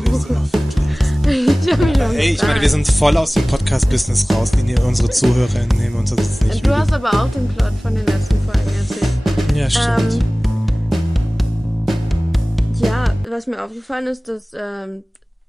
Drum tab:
HH |o---o---o---o---|o---o---o---o---|o---o---o---o---|o---o---o---o---|
SD |----o-------o-o-|----o-------o---|----o-------o---|----o-------o---|
FT |---------------o|----------------|----------------|----------------|
BD |o-----o-o-o-----|o-----o-o-o-----|o-----o-o-o-----|o-----o-o-o-----|

HH |o---o-----------|o---o---o---o---|o---o---o---o---|
SD |---oo---oo-oo-oo|----o-------o---|----o-------o---|
FT |----------------|----------------|----------------|
BD |o-----o-o-------|o-----o-o-o---o-|o-----o-o-o---o-|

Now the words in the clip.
vielleicht so auch erklärst. ich hab mich Aber hey, ich meine, wir sind voll aus dem Podcast-Business raus, die unsere ZuhörerInnen nehmen uns das jetzt nicht Du übel. hast aber auch den Plot von den letzten Folgen erzählt. Ja, stimmt. Ähm, ja, was mir aufgefallen ist, dass, ähm,